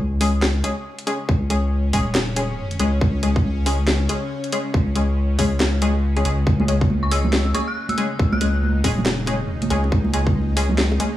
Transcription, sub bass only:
0.00 C#2
1.29 C#2
1.93 D#1
2.80 C#2
3.01 C#2
3.45 C#2
4.74 C#2
5.39 C#2
6.25 C#2
6.47 C#2
6.90 C#2
8.19 C#2
8.84 D#1
9.71 C#2
9.92 C#2
10.35 C#2

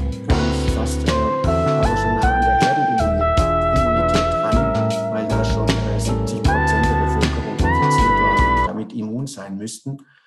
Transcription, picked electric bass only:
0.30 D2
1.44 E2
1.66 D3
1.83 G1
2.24 B1
3.00 D#1
3.38 E1
4.53 A1
4.75 A2
5.31 A1
6.46 D2
7.60 E2
7.82 D3
7.99 G1
8.39 B1

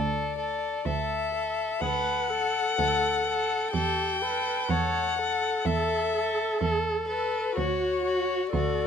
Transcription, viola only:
1.81 B4
2.29 A4
3.73 G4
4.22 B4
4.70 C#5
5.18 A4
7.57 F#4
8.53 A4

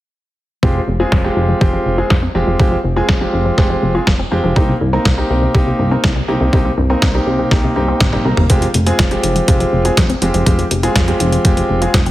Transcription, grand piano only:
0.63 G#3 C4 F4 G4
1.00 G#3 C4 F4 G#4
1.24 G#3 C4 F4 G4
1.61 G#3 C4 F4 G4
1.98 G#3 C4 F4 G#4
2.35 G#3 C4 F4 G4
2.60 G#3 C4 F4 G4
2.96 G#3 C4 F4 G#4
3.21 G#3 C4 F4 G4
3.58 G#3 C4 F4 G4
3.95 G#3 C4 F4 G#4
4.32 G#3 C4 F4 G4
4.56 A#3 C4 D#4 G4
4.93 A#3 C4 D#4 A#4
5.18 A#3 C4 D#4 G4
5.55 A#3 C4 D#4 G4
5.91 A#3 C4 D#4 A#4
6.28 A#3 C4 D#4 G4
6.53 A#3 C4 D#4 G4
6.90 A#3 C4 D#4 A#4
7.14 A#3 C4 D#4 G4
7.51 A#3 C4 D#4 G4
7.76 A#3 C4 D#4 G4
8.13 A#3 C4 D#4 G4
8.25 A#3 C4 D#4 A#4
8.50 G#3 C4 F4 G4
8.87 G#3 C4 F4 G#4
9.11 G#3 C4 F4 G4
9.48 G#3 C4 F4 G4
9.85 G#3 C4 F4 G#4
10.22 G#3 C4 F4 G4
10.46 G#3 C4 F4 G4
10.83 G#3 C4 F4 G#4
11.08 G#3 C4 F4 G4
11.45 G#3 C4 F4 G4
11.82 G#3 C4 F4 G#4

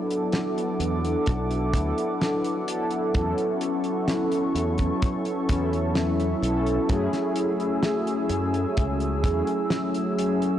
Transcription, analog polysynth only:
Already playing: F#3 B3 D4 E4 A4
1.73 F#3 B3 D4 E4 A4
2.67 F#3 B3 D4 E4 A4
3.13 F#3 B3 C#4 E4 A4
5.49 F#3 B3 C#4 E4 A4
6.42 F#3 B3 C#4 E4 A4
6.88 F#3 A3 C#4 E4 G#4
9.23 F#3 A3 C#4 E4 G#4
10.18 F#3 A3 C#4 E4 G#4

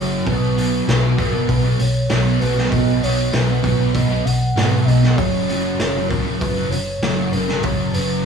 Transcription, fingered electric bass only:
Already playing: F#1
0.27 B1
0.88 B1
1.19 F#1
1.49 B1
1.80 B1
2.11 B1
2.42 B1
2.72 B1
3.03 B1
3.34 B1
3.64 B1
3.95 B1
4.25 B1
4.56 G#2
4.86 B1
5.18 F#1
5.79 F#1
6.10 C#2
6.41 F#1
6.71 F#1
7.02 F#1
7.33 F#1
7.64 F#1
7.96 F#1

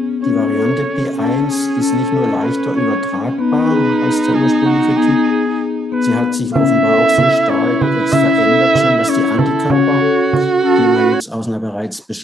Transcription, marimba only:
Already playing: B3
0.22 C#4
0.54 A4
1.17 C#4
1.80 C#4
2.12 A4
2.75 C#4
3.38 B3
3.70 G#4
4.33 B3
4.97 B3
5.29 G#4
5.92 B3
6.55 C#4
6.87 A4
7.49 C#4
8.13 C#4
8.43 A4
9.07 C#4
9.70 C#4
10.01 A4
10.64 C#4

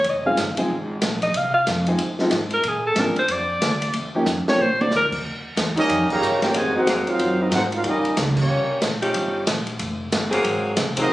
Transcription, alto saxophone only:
Already playing: C#5
0.10 D#5
0.26 F5
1.23 D#5
1.37 F5
1.54 F5
2.54 A#4
2.68 G#4
2.87 A4
3.00 A#4
3.19 C5
3.32 D5
4.49 C#5
4.61 C5
4.81 D5
4.96 A#4

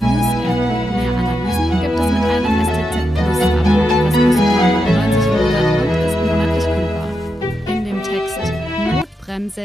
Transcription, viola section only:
0.19 B3 E4
0.45 B3
0.70 A3
0.96 B3
1.71 B3 E4
2.20 B3 E4
2.44 C#4 F#4
2.68 C#4 F#4
3.17 B3 F#4
3.64 B3 F#4
4.13 B3 F#4
4.36 B3 E4
4.85 A3 C#4
5.36 F#3 F#4
5.87 G#3 E4
7.91 G3 B3
8.40 F#3 C4

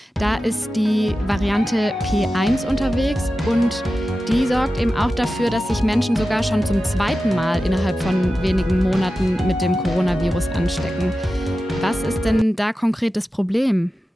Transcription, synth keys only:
0.16 B3 D#4 G#4
2.01 A#3 C#4 F#4
3.85 A#3 C#4 F#4
5.70 B3 D#4 G#4
7.31 B3 D#4 B4
7.54 B3 E4 G#4
9.39 A#3 C#4 F#4
11.24 A#3 C#4 F#4

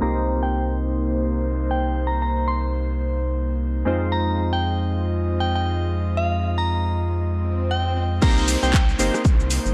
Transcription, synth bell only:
0.02 A#5
0.43 G5
1.71 G5
2.07 A#5
2.22 A#5
2.48 C6
4.12 A#5
4.53 G5
5.40 G5
5.55 G5
6.17 F5
6.58 A#5
7.71 G5
8.22 A#5
8.63 G5

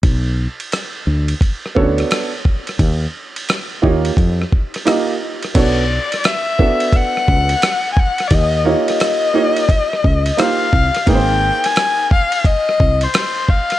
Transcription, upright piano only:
1.75 B3 C#4 F#4 A4 C#5
1.82 D4
3.82 A#3 D#4 F4 G4 C#5
4.85 A#3 D#4 F4 G4 D#5
5.54 B3 D4 F#4 A4 C#5
6.59 B3 D4 F#4 A4 E5
8.65 A#3 D#4 F4 G4 C#5
9.34 A#3 D#4 F4 G4 C#5
10.37 A#3 D#4 F4 G4 C5
11.06 A#3 D#4 G#4 B4
11.15 C5

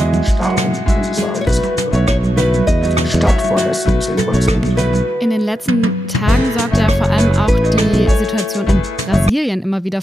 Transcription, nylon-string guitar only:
1.17 G#4
1.41 C#5
1.47 B4
2.08 C#5
2.37 B4
2.67 D#5
3.27 E5
3.57 F#4
4.17 A4
4.47 A4
4.77 B4
6.30 A4
6.89 C#5
7.48 B4
7.78 A4

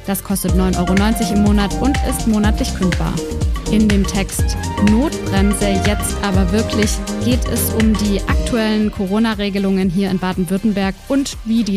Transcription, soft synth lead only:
0.49 D#5
0.73 F5
1.46 A#5
1.71 G5
2.19 F5
4.39 G#5
4.63 A#5
5.37 F5
5.61 F5
6.10 D#5
8.29 D#5

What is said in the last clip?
Das kostet 9,90 Euro im Monat und ist monatlich kündbar. In dem Text Notbremse. Jetzt aber wirklich geht es um die aktuellen Corona-Regelungen hier in Baden-Württemberg und wie die